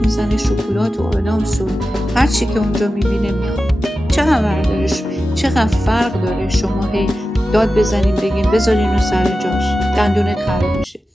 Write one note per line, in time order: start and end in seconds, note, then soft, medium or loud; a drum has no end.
0.00 0.24 A1 medium
0.00 0.33 A3 medium
0.00 0.33 B3 medium
0.00 1.64 G#4 medium
0.00 kick loud
0.00 closed hi-hat medium
0.04 0.33 C#4 medium
0.04 0.33 E4 medium
0.04 0.34 G#4 medium
0.04 muted clean electric guitar stroke soft
0.17 0.30 C#4 medium
0.17 0.31 E4 medium
0.17 0.32 G#4 medium
0.31 0.47 C#4 medium
0.31 0.44 E4 medium
0.31 0.44 A4 medium
0.31 kick medium
0.31 closed hi-hat medium
0.44 0.54 A1 medium
0.44 1.22 A3 medium
0.44 1.22 B3 medium
0.44 1.23 C#4 medium
0.44 1.23 E4 medium
0.44 1.23 G#4 medium
0.44 muted clean electric guitar stroke soft
0.44 kick medium
0.44 snare soft
0.58 muted fingered electric bass stroke soft
0.58 muted clean electric guitar stroke soft
0.58 snare medium
0.58 closed hi-hat medium
0.71 0.81 A2 medium
0.71 muted clean electric guitar stroke soft
0.85 closed hi-hat medium
0.98 1.08 E2 medium
0.98 muted clean electric guitar stroke medium
1.12 1.32 E2 medium
1.12 muted clean electric guitar stroke soft
1.12 kick medium
1.12 closed hi-hat medium
1.26 1.38 C#4 soft
1.26 1.39 E4 medium
1.26 1.39 G#4 medium
1.39 1.59 A1 medium
1.39 1.60 C#4 medium
1.39 1.53 E4 medium
1.39 1.52 G#4 medium
1.39 closed hi-hat medium
1.53 muted clean electric guitar stroke soft
1.53 kick medium
1.53 snare soft
1.66 1.76 G1 medium
1.66 1.88 G3 medium
1.66 1.88 B3 medium
1.66 1.88 D4 medium
1.66 1.88 F#4 medium
1.66 1.88 A4 loud
1.66 muted clean electric guitar stroke soft
1.66 snare soft
1.80 1.90 F#1 medium
1.80 1.92 D4 medium
1.80 1.93 F#4 medium
1.80 1.94 B4 medium
1.80 snare medium
1.93 2.03 G#1 medium
1.93 2.13 G3 medium
1.93 2.13 B3 medium
1.93 2.13 D4 medium
1.93 2.14 D4 medium
1.93 2.13 F#4 medium
1.93 2.07 F#4 medium
1.93 2.13 A4 medium
1.93 2.06 B4 medium
1.93 snare medium
2.07 2.17 A1 medium
2.07 muted clean electric guitar stroke soft
2.07 snare medium
2.20 2.50 A#1 medium
2.20 4.08 D#3 medium
2.20 2.49 G#3 medium
2.20 4.08 G#3 medium
2.20 2.50 A#3 medium
2.20 6.50 A#3 medium
2.20 2.50 D#4 medium
2.20 4.08 F4 medium
2.20 2.50 F4 medium
2.20 2.50 A#4 medium
2.20 muted clean electric guitar stroke soft
2.20 kick loud
2.20 crash medium
2.34 2.46 D#4 medium
2.34 2.47 G#4 medium
2.34 2.49 A#4 medium
2.47 2.64 D#4 medium
2.47 2.61 G#4 medium
2.47 2.60 C#5 medium
2.47 closed hi-hat medium
2.60 2.71 G#1 medium
2.60 3.39 G#3 medium
2.60 3.39 A#3 medium
2.60 3.39 D#4 medium
2.60 3.39 F4 medium
2.60 3.39 G#4 medium
2.60 muted clean electric guitar stroke soft
2.60 snare soft
2.74 muted clean electric guitar stroke soft
2.74 snare loud
2.74 closed hi-hat medium
2.88 muted clean electric guitar stroke soft
3.01 3.22 A#1 medium
3.01 3.54 A#4 medium
3.01 kick medium
3.01 open hi-hat medium
3.15 muted clean electric guitar stroke soft
3.28 3.49 A#1 medium
3.28 muted clean electric guitar stroke soft
3.28 closed hi-hat medium
3.42 3.55 D#4 medium
3.42 3.55 G#4 medium
3.42 3.56 A#4 medium
3.56 3.76 C#2 medium
3.56 3.70 C#5 medium
3.56 muted clean electric guitar stroke soft
3.56 closed hi-hat medium
3.69 muted clean electric guitar stroke soft
3.69 kick medium
3.82 3.97 D#5 loud
3.82 muted clean electric guitar stroke soft
3.82 snare loud
3.82 closed hi-hat medium
3.96 4.06 D#2 medium
3.96 4.09 D#4 soft
3.96 4.10 G#4 soft
3.96 4.10 A#4 medium
4.09 4.20 D#2 medium
4.09 6.52 C#3 medium
4.09 4.16 F3 medium
4.09 6.51 F#3 medium
4.09 4.64 C#4 medium
4.09 4.31 C#4 medium
4.09 6.51 D#4 medium
4.09 4.64 D#4 medium
4.09 4.65 F4 medium
4.09 4.23 F#4 medium
4.09 4.65 A#4 medium
4.09 4.22 A#4 medium
4.09 4.18 C#5 medium
4.09 kick loud
4.09 closed hi-hat medium
4.16 4.67 F#3 medium
4.23 4.33 D2 medium
4.23 5.29 D#5 medium
4.23 muted clean electric guitar stroke soft
4.37 4.67 D#2 medium
4.37 muted clean electric guitar stroke soft
4.37 closed hi-hat medium
4.50 4.63 C#4 medium
4.50 4.64 F#4 medium
4.50 4.65 A#4 medium
4.64 4.81 C#4 medium
4.64 4.78 F#4 medium
4.64 4.77 C#5 medium
4.64 kick medium
4.64 closed hi-hat medium
4.77 4.88 C#2 medium
4.77 4.97 F#3 medium
4.77 4.97 C#4 medium
4.77 4.97 D#4 medium
4.77 4.98 F4 medium
4.77 4.98 A#4 medium
4.77 muted clean electric guitar stroke soft
4.90 muted clean electric guitar stroke soft
4.90 snare loud
4.90 closed hi-hat medium
5.04 5.83 F#3 medium
5.04 5.83 C#4 medium
5.04 5.83 D#4 medium
5.04 5.83 F4 medium
5.04 5.73 A#4 medium
5.04 muted clean electric guitar stroke soft
5.18 5.38 D#2 medium
5.18 open hi-hat medium
5.32 muted clean electric guitar stroke soft
5.45 5.65 D#2 medium
5.45 muted clean electric guitar stroke soft
5.45 closed hi-hat medium
5.59 muted clean electric guitar stroke soft
5.72 5.92 F#2 medium
5.72 5.87 C#4 medium
5.72 5.86 F#4 medium
5.72 5.85 A#4 medium
5.72 kick loud
5.72 closed hi-hat medium
5.86 5.99 C#4 soft
5.86 5.99 F#4 medium
5.86 6.00 A#4 medium
5.86 5.99 A#4 medium
5.86 5.99 C#5 medium
5.86 kick medium
5.99 6.13 D#5 medium
5.99 6.25 A#5 medium
5.99 muted clean electric guitar stroke soft
5.99 snare medium
5.99 closed hi-hat medium
6.13 6.23 G#2 medium
6.13 6.26 C#4 soft
6.13 6.27 F#4 medium
6.13 6.27 A#4 medium
6.13 6.26 C#5 medium
6.27 6.37 F#1 medium
6.27 6.48 C#4 medium
6.27 6.40 F#4 medium
6.27 6.39 A#4 medium
6.27 6.40 D#5 medium
6.27 6.39 F#5 medium
6.27 closed hi-hat medium
6.40 6.50 G1 medium
6.40 6.67 D#5 medium
6.40 6.66 F#5 medium
6.40 muted clean electric guitar stroke soft
6.53 6.84 G#1 loud
6.53 8.69 D#3 medium
6.53 6.83 G#3 medium
6.53 10.84 G#3 medium
6.53 6.83 B3 medium
6.53 10.84 B3 medium
6.53 6.83 D#4 medium
6.53 8.69 F#4 medium
6.53 6.84 F#4 medium
6.53 6.84 A#4 medium
6.53 muted clean electric guitar stroke soft
6.53 kick loud
6.53 closed hi-hat medium
6.67 6.80 D#4 medium
6.67 6.81 F#4 medium
6.67 6.82 B4 medium
6.81 6.98 D#4 medium
6.81 6.95 F#4 medium
6.81 6.94 C#5 medium
6.81 closed hi-hat medium
6.94 7.05 F#1 medium
6.94 7.72 G#3 medium
6.94 7.73 B3 medium
6.94 7.73 D#4 medium
6.94 7.73 F#4 medium
6.94 7.73 A#5 loud
6.94 muted clean electric guitar stroke soft
7.08 muted clean electric guitar stroke soft
7.08 snare loud
7.08 closed hi-hat medium
7.22 muted clean electric guitar stroke soft
7.35 7.55 G#1 medium
7.35 7.92 B4 medium
7.35 kick medium
7.35 open hi-hat medium
7.49 muted clean electric guitar stroke soft
7.62 7.82 G#1 medium
7.62 muted clean electric guitar stroke soft
7.62 closed hi-hat medium
7.76 7.89 D#4 medium
7.76 7.89 F#4 medium
7.76 7.90 B4 medium
7.89 8.09 B1 medium
7.89 8.46 D#5 loud
7.89 muted clean electric guitar stroke soft
7.89 closed hi-hat medium
8.03 muted clean electric guitar stroke soft
8.03 kick loud
8.16 muted clean electric guitar stroke soft
8.16 snare loud
8.16 closed hi-hat medium
8.30 8.40 C#2 medium
8.30 8.43 D#4 soft
8.30 8.44 F#4 medium
8.30 8.44 B4 medium
8.43 8.54 B1 medium
8.43 8.63 G#3 medium
8.43 8.63 B3 medium
8.43 8.63 D#4 medium
8.43 8.65 D#4 medium
8.43 8.64 F#4 medium
8.43 8.58 F#4 medium
8.43 8.64 A#4 medium
8.43 8.56 B4 loud
8.43 8.73 F5 loud
8.43 kick medium
8.43 closed hi-hat medium
8.57 8.71 C2 medium
8.57 muted clean electric guitar stroke medium
8.70 9.01 C#2 loud
8.70 10.84 C#3 medium
8.70 9.00 G#3 medium
8.70 9.00 C#4 medium
8.70 9.00 D#4 medium
8.70 10.84 F#4 medium
8.70 9.01 F#4 medium
8.70 9.01 B4 medium
8.70 10.34 F#5 loud
8.70 muted clean electric guitar stroke soft
8.70 closed hi-hat medium
8.84 8.97 C#4 medium
8.84 8.97 F#4 medium
8.84 8.99 B4 loud
8.98 9.14 C#4 medium
8.98 9.12 F#4 medium
8.98 9.11 C#5 medium
8.98 kick medium
8.98 closed hi-hat medium
9.11 9.21 B1 medium
9.11 9.31 G#3 medium
9.11 9.31 C#4 medium
9.11 9.31 D#4 medium
9.11 9.32 F#4 medium
9.11 9.32 B4 medium
9.11 muted clean electric guitar stroke soft
9.11 snare soft
9.24 muted clean electric guitar stroke soft
9.24 snare loud
9.24 closed hi-hat medium
9.38 10.17 G#3 loud
9.38 10.17 C#4 medium
9.38 10.17 D#4 medium
9.38 10.17 F#4 medium
9.38 10.17 B4 loud
9.38 muted clean electric guitar stroke soft
9.52 9.72 C#2 medium
9.52 closed hi-hat medium
9.66 muted clean electric guitar stroke soft
9.79 9.99 C#2 medium
9.79 muted clean electric guitar stroke medium
9.79 snare medium
9.92 10.05 C#4 medium
9.92 10.06 F#4 medium
9.92 10.06 B4 medium
9.92 snare medium
10.06 10.27 F2 medium
10.06 muted clean electric guitar stroke soft
10.06 high tom medium
10.20 muted clean electric guitar stroke soft
10.33 10.60 D#5 loud
10.33 muted clean electric guitar stroke soft
10.47 10.57 D#1 medium
10.47 10.60 C#4 soft
10.47 10.60 F#4 medium
10.47 10.61 B4 medium
10.47 mid tom medium
10.60 10.74 E1 medium
10.60 10.82 C#4 medium
10.60 10.74 F#4 medium
10.60 10.73 B4 medium
10.60 10.84 C#5 loud
10.60 floor tom loud
10.74 10.84 F1 medium
10.74 muted clean electric guitar stroke soft
10.74 floor tom medium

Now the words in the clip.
می‌زنه شکلات و آدامس و هر چی که اونجا می‌بینه می‌خواد. چقدر داره چقدر فرق داره شما هی داد بزنیم بگیم بذارین و سر جاش. دندونت خراب میشه.